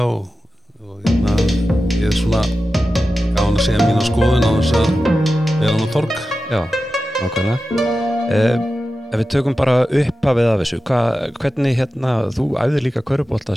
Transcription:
1.04 A#1 A#3 A#4 C#5, closed hi-hat
1.09 C#4 F5
1.28 closed hi-hat
1.38 A#4, closed hi-hat
1.49 closed hi-hat
1.69 A#1 C5
1.90 closed hi-hat
2.12 closed hi-hat
2.32 C#5, closed hi-hat
2.43 closed hi-hat
2.74 A#1 D#5, closed hi-hat
2.95 A#1 C#5, closed hi-hat
3.16 closed hi-hat
3.37 C5, closed hi-hat
3.58 C#5, closed hi-hat
3.78 A#2 A#3 A#4 C#5 F5, closed hi-hat
4.00 closed hi-hat
4.11 C#2
4.21 C5
4.38 D#2 D#3 D#4 C#5, closed hi-hat
4.43 C#4 F#4
4.63 closed hi-hat
4.74 A#4, closed hi-hat
4.84 F#3, closed hi-hat
4.95 D#2
5.05 D#3 C5
5.26 closed hi-hat
5.47 closed hi-hat
5.68 C#5, closed hi-hat
5.79 A#2, closed hi-hat
6.10 D#5
6.31 C#5
6.73 C5
6.94 C#5
7.15 C5
7.36 C#5
7.70 A#3
7.75 A#4 D5
7.80 D5
7.85 F5

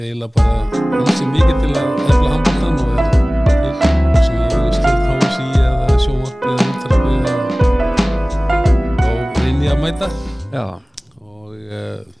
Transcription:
0.37 E1 G#3 G#4, kick, closed hi-hat
0.72 D3 F3 G#3 C4, shaker
0.92 B3 B4
1.06 snare, clap, closed hi-hat
1.39 G#1 C4 C5, kick, shaker
1.75 D4 D5, closed hi-hat
1.98 snare
2.09 E1 B3 B4, kick, closed hi-hat, shaker
2.45 G#1 D3 F3 G#3 C4, snare, clap, closed hi-hat
2.77 G#1, shaker
2.98 E4 E5
3.13 A1 C3 G3 B3, kick, closed hi-hat
3.46 D4 D5, kick, shaker
3.81 D2 E3 F#3 C4 E4 E5, snare, clap, closed hi-hat
4.14 A1 E4 E5, kick, shaker
4.50 G1 F3 A3 B3 D4, closed hi-hat
4.73 snare
4.84 F4 F5, closed hi-hat, shaker
5.21 snare, clap, closed hi-hat
5.53 D#1, kick, shaker
5.88 E1 G#3 G#4, kick, closed hi-hat
6.25 shaker
6.42 B3 B4
6.58 snare, clap, closed hi-hat
6.91 G#1 F3 G#3 C4 D4 C5, kick, shaker
7.25 D4 D5, closed hi-hat
7.50 snare
7.59 E1 B3 B4, kick
7.64 closed hi-hat, shaker
7.80 E4 E5
7.96 G#1, snare, clap, closed hi-hat
8.30 G#1, shaker
8.50 F4 F5
8.64 A1 C3 G3 B3 E4 E5, kick, closed hi-hat
8.98 F#4 F#5, kick, shaker
9.35 D2 E3 F#3 C4, snare, clap, closed hi-hat
9.67 A1 D4 D5, kick, closed hi-hat, shaker
10.02 A1 C3 G3 C4 B4 C5, closed hi-hat
10.24 A1, snare
10.39 A2, closed hi-hat, shaker

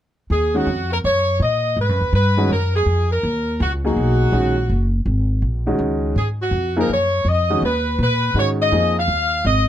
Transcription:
0.30 D#2 G#4
0.54 D#3 G#3 C#4 F#4
0.67 F2
0.92 A#4
1.04 F#2 C#5
1.40 A#2 D#5
1.77 G#2 B4
1.89 F#2
2.01 D#2
2.13 G2 B4
2.37 D#3 G#3 C#4 F#4
2.49 F#2 A#4
2.75 G#4
2.86 F2
3.12 A#4
3.23 D#2
3.60 C#2 F#4
3.84 F#3 A#3 D#4 F#4 G#4
3.96 B1
4.32 A#1 D#3 G#3 C#4 F#4
4.69 F#1
5.06 G#1
5.42 A#1
5.66 D#3 G#3 C#4 F#4
5.79 C#2
6.16 G#2 G#4
6.42 F#4
6.51 F2
6.76 F3 A#3 D#4 G#4 A#4
6.89 F#2 C#5
7.25 F2 D#5
7.50 D#3 G#3 C#4 F#4
7.62 D#2 B4
7.99 A#2 B4
8.34 G#2 D#3 G#3 C#4 F#4
8.39 C#5
8.61 D#5
8.72 F2 F3 A#3 D#4 G#4
8.99 F5
9.08 D#2
9.45 G#1 D#5

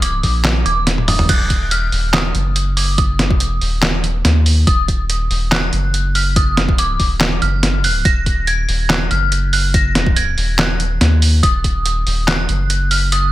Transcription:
Already playing: F#1
0.02 D6, closed hi-hat
0.23 A#1, kick, open hi-hat
0.45 snare, clap, closed hi-hat
0.65 D#1 D6, closed hi-hat
0.87 snare, closed hi-hat
0.98 high tom
1.08 D#6, open hi-hat, mid tom
1.19 mid tom
1.29 D#1 F#6, kick, closed hi-hat, crash
1.50 kick, closed hi-hat
1.71 F6, closed hi-hat
1.92 D#1, open hi-hat
2.13 D#6, snare, clap, closed hi-hat
2.34 F#1, closed hi-hat
2.56 closed hi-hat
2.77 D6, open hi-hat
2.98 D#6, kick, closed hi-hat
3.19 F1, snare, closed hi-hat
3.30 kick
3.40 closed hi-hat
3.47 E1
3.61 D#1, open hi-hat
3.82 snare, clap, closed hi-hat
4.04 closed hi-hat
4.25 D#2, snare, closed hi-hat
4.46 open hi-hat
4.67 D#1 D#6, kick, closed hi-hat
4.88 kick, closed hi-hat
5.10 closed hi-hat
5.30 D#1, open hi-hat
5.52 F#6, snare, clap, closed hi-hat
5.73 F#1, closed hi-hat
5.94 closed hi-hat
6.15 F6, open hi-hat
6.36 D#6, kick, closed hi-hat
6.57 snare, closed hi-hat
6.69 kick
6.78 D6, closed hi-hat
7.00 D#1, kick, open hi-hat
7.21 snare, clap, closed hi-hat
7.42 F#1 F6, closed hi-hat
7.63 snare, closed hi-hat
7.84 F#6, open hi-hat
8.05 D#1 A#6, kick, closed hi-hat
8.26 kick, closed hi-hat
8.47 G#6, closed hi-hat
8.69 D#1, open hi-hat
8.89 F#6, snare, clap, closed hi-hat
9.11 F#1 F6, closed hi-hat
9.32 closed hi-hat
9.53 F#6, open hi-hat
9.74 A#6, kick, closed hi-hat
9.95 snare, closed hi-hat
10.06 kick
10.16 G#6, closed hi-hat
10.37 D#1, open hi-hat
10.59 F#6, snare, clap, closed hi-hat
10.80 closed hi-hat
11.01 D#2, snare, closed hi-hat
11.22 open hi-hat
11.43 D#1 D#6, kick, closed hi-hat
11.64 kick, closed hi-hat
11.86 closed hi-hat
12.07 D#1, open hi-hat
12.27 F#6, snare, clap, closed hi-hat
12.49 F#1, closed hi-hat
12.70 closed hi-hat
12.91 F6, open hi-hat
13.12 D#6, closed hi-hat

